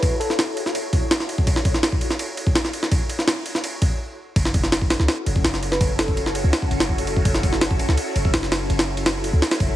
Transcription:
Already playing: string machine E4 F#4 A4 C#5, fm electric piano B4
0.03 kick, ride
0.20 fm electric piano A4, ride
0.30 snare
0.39 snare, ride
0.57 ride
0.66 snare
0.75 ride
0.93 kick, ride
1.11 snare, ride
1.20 snare
1.29 ride
1.38 kick
1.47 kick, ride
1.56 snare
1.65 kick, ride
1.74 snare
1.83 snare, ride
1.92 kick
2.01 ride
2.10 snare
2.19 ride
2.37 ride
2.47 kick
2.55 snare, ride
2.65 snare
2.73 ride
2.83 snare
2.92 kick, ride
3.10 ride
3.19 snare
3.28 snare, ride
3.46 ride
3.55 snare
3.64 ride
3.82 kick, ride
4.36 808-style bass F#1, string machine C#4 E4 F#4 A4, kick, ride
4.45 snare
4.54 kick, ride
4.63 snare
4.72 snare, ride
4.82 kick
4.90 snare, ride
5.00 808-style bass C#2, snare
5.08 snare, ride
5.26 808-style bass F#1, ride
5.36 kick
5.44 808-style bass F#1, snare, ride
5.54 snare
5.63 ride
5.72 fm electric piano B4, snare
5.81 808-style bass F#1, kick, ride
5.99 fm electric piano A4, snare, ride
6.08 kick
6.17 ride
6.26 snare
6.35 ride
6.44 808-style bass C#2
6.53 snare, ride
6.62 kick
6.71 808-style bass F#1, ride
6.80 snare, ride
6.89 kick
6.98 ride
7.07 ride
7.17 kick
7.25 808-style bass F#1, kick, ride
7.34 snare
7.43 kick, ride
7.53 snare
7.61 snare, ride
7.71 kick
7.79 ride
7.89 808-style bass C#2, snare
7.97 ride
8.16 808-style bass F#1, ride
8.25 kick
8.34 808-style bass F#1, snare, ride
8.43 snare
8.52 snare, ride
8.70 808-style bass F#1, ride
8.79 snare, ride
8.97 ride
9.06 snare, ride
9.24 ride
9.33 808-style bass C#2
9.42 snare, ride
9.51 snare, ride
9.60 808-style bass F#1, kick, ride

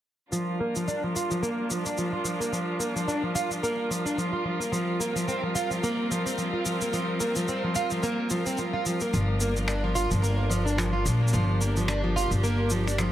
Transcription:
0.32 twelve-string acoustic guitar F3, string quartet G3 D4 F4 A#4, shaker
0.60 twelve-string acoustic guitar A#3
0.75 twelve-string acoustic guitar F3, shaker
0.88 twelve-string acoustic guitar D4, shaker
1.03 twelve-string acoustic guitar F3
1.16 twelve-string acoustic guitar F4, shaker
1.31 twelve-string acoustic guitar F3, shaker
1.43 twelve-string acoustic guitar A#3, shaker
1.70 twelve-string acoustic guitar F3, shaker
1.86 twelve-string acoustic guitar D4, shaker
1.97 twelve-string acoustic guitar F3, shaker
2.13 twelve-string acoustic guitar F4
2.24 twelve-string acoustic guitar F3, shaker
2.40 twelve-string acoustic guitar A#3, shaker
2.52 twelve-string acoustic guitar F3, shaker
2.79 twelve-string acoustic guitar A#3, shaker
2.96 twelve-string acoustic guitar F3, shaker
3.08 twelve-string acoustic guitar D4, shaker
3.23 twelve-string acoustic guitar F3
3.35 twelve-string acoustic guitar F4, shaker
3.51 twelve-string acoustic guitar F3, shaker
3.63 twelve-string acoustic guitar A#3, shaker
3.90 twelve-string acoustic guitar F3, shaker
4.06 twelve-string acoustic guitar D4, shaker
4.18 twelve-string acoustic guitar F3, shaker
4.33 twelve-string acoustic guitar F4
4.45 twelve-string acoustic guitar F3
4.60 twelve-string acoustic guitar A#3, shaker
4.72 twelve-string acoustic guitar F3, string quartet C4, shaker
5.00 twelve-string acoustic guitar A#3, shaker
5.16 twelve-string acoustic guitar F3, shaker
5.28 twelve-string acoustic guitar C4, shaker
5.43 twelve-string acoustic guitar F3
5.55 twelve-string acoustic guitar F4, shaker
5.71 twelve-string acoustic guitar F3, shaker
5.83 twelve-string acoustic guitar A#3, shaker
6.11 twelve-string acoustic guitar F3, shaker
6.26 twelve-string acoustic guitar C4, shaker
6.38 twelve-string acoustic guitar F3, shaker
6.53 twelve-string acoustic guitar F4
6.66 twelve-string acoustic guitar F3, shaker
6.81 twelve-string acoustic guitar A#3, shaker
6.93 twelve-string acoustic guitar F3, shaker
7.20 twelve-string acoustic guitar A#3, shaker
7.36 twelve-string acoustic guitar F3, shaker
7.48 twelve-string acoustic guitar C4, shaker
7.64 twelve-string acoustic guitar F3
7.75 twelve-string acoustic guitar F4, shaker
7.90 twelve-string acoustic guitar F3, shaker
8.03 twelve-string acoustic guitar A#3, shaker
8.30 twelve-string acoustic guitar F3, shaker
8.46 twelve-string acoustic guitar C4, shaker
8.57 twelve-string acoustic guitar F3, shaker
8.73 twelve-string acoustic guitar F4
8.86 twelve-string acoustic guitar F3, shaker
9.00 twelve-string acoustic guitar A#3, shaker
9.13 upright bass G1, twelve-string acoustic guitar F3, string quartet D4, shaker
9.40 twelve-string acoustic guitar A#3, shaker
9.56 twelve-string acoustic guitar F3, shaker
9.68 twelve-string acoustic guitar D4, finger snap, shaker
9.84 twelve-string acoustic guitar F3
9.95 twelve-string acoustic guitar F4, shaker
10.10 upright bass G1, twelve-string acoustic guitar F3, shaker
10.22 twelve-string acoustic guitar A#3, shaker
10.50 twelve-string acoustic guitar F3, shaker
10.66 twelve-string acoustic guitar D4, shaker
10.78 twelve-string acoustic guitar F3, finger snap, shaker
10.93 twelve-string acoustic guitar F4
11.05 upright bass A#1, twelve-string acoustic guitar F3, shaker
11.21 twelve-string acoustic guitar A#3
11.28 shaker
11.33 upright bass G1, twelve-string acoustic guitar F3, string quartet G4, shaker
11.61 twelve-string acoustic guitar A#3, shaker
11.76 twelve-string acoustic guitar F3, shaker
11.88 twelve-string acoustic guitar D4, finger snap, shaker
12.04 twelve-string acoustic guitar F3
12.16 twelve-string acoustic guitar F4, shaker
12.31 upright bass G1, twelve-string acoustic guitar F3, shaker
12.44 twelve-string acoustic guitar A#3, shaker
12.70 twelve-string acoustic guitar F3, shaker
12.87 twelve-string acoustic guitar D4, finger snap, shaker
12.98 twelve-string acoustic guitar F3, finger snap, shaker

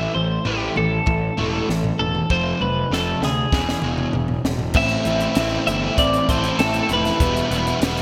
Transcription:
Already playing: overdriven electric guitar A2 E3 A3, clean electric guitar E5
0.15 picked electric bass A1, overdriven electric guitar A2 E3, clean electric guitar C5
0.45 picked electric bass A1, overdriven electric guitar A2 E3 A3, clean electric guitar G4, floor tom
0.76 picked electric bass A1, overdriven electric guitar A2 E3, clean electric guitar A4, mid tom
1.06 picked electric bass A1, overdriven electric guitar A2 E3, kick, floor tom
1.37 picked electric bass E1, overdriven electric guitar A2 E3 A3, floor tom
1.69 picked electric bass A1, overdriven electric guitar A2 E3, snare
1.84 floor tom
1.99 picked electric bass E1, overdriven electric guitar A2 E3, clean electric guitar A4
2.15 mid tom
2.30 picked electric bass F1, overdriven electric guitar F2 C3 F3, clean electric guitar C5, kick
2.61 picked electric bass F1, overdriven electric guitar F2 C3, clean electric guitar B4, high tom
2.91 picked electric bass F1, overdriven electric guitar F2 C3 F3, clean electric guitar A4, snare
3.22 picked electric bass D2, overdriven electric guitar F2 C3, clean electric guitar G#4, snare
3.52 picked electric bass E1, overdriven electric guitar E2 B2 E3, kick, snare
3.69 snare
3.82 picked electric bass E1, overdriven electric guitar E2 B2 E3, mid tom
3.98 mid tom
4.13 picked electric bass E1, overdriven electric guitar E2 B2, floor tom
4.28 floor tom
4.44 picked electric bass E1, overdriven electric guitar E2 B2, snare
4.59 floor tom
4.74 picked electric bass A1, overdriven electric guitar A2 E3 A3 C4, clean electric guitar E5, kick, crash
4.78 overdriven electric guitar E4
4.89 closed hi-hat
5.05 picked electric bass A1, overdriven electric guitar E3 A3 C4, closed hi-hat
5.09 overdriven electric guitar E4
5.20 overdriven electric guitar A3 C4 E4, closed hi-hat
5.35 picked electric bass A1, overdriven electric guitar A2 E3 A3 C4, snare, closed hi-hat
5.40 overdriven electric guitar E4
5.67 picked electric bass G1, overdriven electric guitar E3 A3 C4 E4, clean electric guitar E5, closed hi-hat
5.84 overdriven electric guitar A3 C4 E4
5.98 picked electric bass A1, clean electric guitar C4 D5, kick, closed hi-hat
6.14 closed hi-hat
6.29 picked electric bass A1, overdriven electric guitar E3 A3 C4, clean electric guitar A4 C5, kick, closed hi-hat
6.33 overdriven electric guitar E4
6.44 overdriven electric guitar C4 E4, closed hi-hat
6.49 overdriven electric guitar A3
6.59 picked electric bass A1, overdriven electric guitar A2 E3 A3 C4, clean electric guitar A4, snare, closed hi-hat
6.63 overdriven electric guitar E4
6.74 overdriven electric guitar A3 C4 E4, closed hi-hat
6.83 clean electric guitar A4
6.89 picked electric bass F1, overdriven electric guitar E3 A3 C4, closed hi-hat
6.93 overdriven electric guitar E4, clean electric guitar B4
7.05 overdriven electric guitar A3 C4 E4, snare, closed hi-hat
7.20 picked electric bass E1, overdriven electric guitar E2 B2 E3 G3 B3 E4, kick, closed hi-hat
7.37 closed hi-hat
7.51 picked electric bass E1, overdriven electric guitar E3 G3 B3 E4, closed hi-hat
7.67 overdriven electric guitar E3 G3 B3 E4, closed hi-hat
7.81 picked electric bass E1, overdriven electric guitar E2 B2 E3 G3, clean electric guitar B3, snare, closed hi-hat
7.85 overdriven electric guitar B3 E4
7.97 closed hi-hat

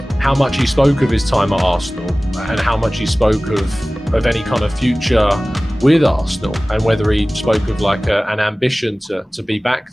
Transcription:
Already playing: string machine D#4 D#5, impact
0.10 fingered electric bass C#2, analog polysynth F3 G#3 B3 C#4 F4, horn section G#3 G#4, kick, closed hi-hat
0.24 fingered electric bass B2, closed hi-hat
0.35 open hi-hat
0.49 fingered electric bass F2, analog polysynth F3 G#3 B3 C#4 F4, closed hi-hat
0.60 kick, clap, closed hi-hat
0.74 closed hi-hat
0.84 fingered electric bass C#2, analog polysynth F3 G#3 B3 C#4 F4, open hi-hat
0.99 horn section B3 B4
1.09 kick, closed hi-hat
1.23 analog polysynth F3 G#3 B3 C#4 F4, closed hi-hat
1.34 fingered electric bass C#3, horn section G#3 G#4, open hi-hat
1.48 fingered electric bass B1, analog polysynth F3 G#3 B3 C#4 F4, horn section G#3 G#4, closed hi-hat
1.59 fingered electric bass F2, kick, clap, closed hi-hat
1.73 analog polysynth F3 G#3 B3 C#4 F4, closed hi-hat
1.84 open hi-hat
1.98 cross-stick
2.08 fingered electric bass G#1, analog polysynth F#3 G#3 B3 D#4 F#4, kick, closed hi-hat
2.22 fingered electric bass F#2, closed hi-hat
2.33 open hi-hat
2.47 fingered electric bass C#2, analog polysynth F#3 G#3 B3 D#4 F#4, closed hi-hat
2.58 kick, clap, closed hi-hat
2.72 closed hi-hat
2.82 fingered electric bass G#1, analog polysynth F#3 G#3 B3 D#4 F#4, cross-stick, open hi-hat
3.08 kick, closed hi-hat
3.21 analog polysynth F#3 G#3 B3 D#4 F#4, closed hi-hat
3.32 fingered electric bass G#1, open hi-hat
3.46 fingered electric bass G#2, analog polysynth F#3 G#3 B3 D#4 F#4, closed hi-hat
3.57 kick, clap, closed hi-hat
3.71 analog polysynth F#3 A#3 C#4 D#4 F#4, horn section F#3 F#4, closed hi-hat
3.82 fingered electric bass D#2, open hi-hat
3.96 cross-stick
4.07 fingered electric bass D#2, analog polysynth F#3 A#3 C#4 D#4 F#4, horn section G#3 G#4, kick, closed hi-hat
4.21 fingered electric bass C#2, closed hi-hat
4.32 open hi-hat
4.45 fingered electric bass G#2, analog polysynth F#3 A#3 C#4 D#4 F#4, closed hi-hat
4.56 kick, clap, closed hi-hat
4.70 horn section F#3 F#4, closed hi-hat
4.81 fingered electric bass D#2, analog polysynth F#3 A#3 C#4 D#4 F#4, open hi-hat
4.95 closed hi-hat
5.06 kick, closed hi-hat
5.19 analog polysynth F#3 A#3 C#4 D#4 F#4, closed hi-hat
5.31 fingered electric bass A#1, horn section F#3 F#4, open hi-hat
5.45 fingered electric bass C#2, analog polysynth F#3 A#3 C#4 D#4 F#4, closed hi-hat
5.56 fingered electric bass F#2, kick, clap, closed hi-hat
5.69 analog polysynth F#3 A#3 C#4 D#4 F#4, closed hi-hat
5.80 open hi-hat
5.94 cross-stick
6.05 fingered electric bass G#1, analog polysynth F#3 G#3 B3 D#4 F#4, string machine D#4 D#5, kick, closed hi-hat, maracas
6.19 fingered electric bass F#2, closed hi-hat, maracas
6.30 open hi-hat, maracas
6.44 fingered electric bass C#2, analog polysynth F#3 G#3 B3 D#4 F#4, closed hi-hat, high conga, maracas
6.55 kick, clap, closed hi-hat
6.68 closed hi-hat, maracas
6.79 fingered electric bass G#1, analog polysynth F#3 G#3 B3 D#4 F#4, open hi-hat, high conga, maracas
6.93 maracas
7.04 kick, closed hi-hat, maracas
7.18 analog polysynth F#3 G#3 B3 D#4 F#4, closed hi-hat, high conga, low conga, maracas
7.29 fingered electric bass G#1, open hi-hat, maracas
7.43 fingered electric bass G#2, analog polysynth F#3 G#3 B3 D#4 F#4, closed hi-hat, maracas
7.54 kick, clap, closed hi-hat, high conga, maracas
7.67 analog polysynth F#3 G#3 B3 D#4 F#4, horn section F#3 F#4, closed hi-hat, maracas
7.79 fingered electric bass B1, open hi-hat, maracas
7.92 cross-stick, high conga, maracas
8.03 fingered electric bass C#2, analog polysynth F3 G#3 B3 C#4 F4, horn section G#3 G#4, kick, closed hi-hat, maracas

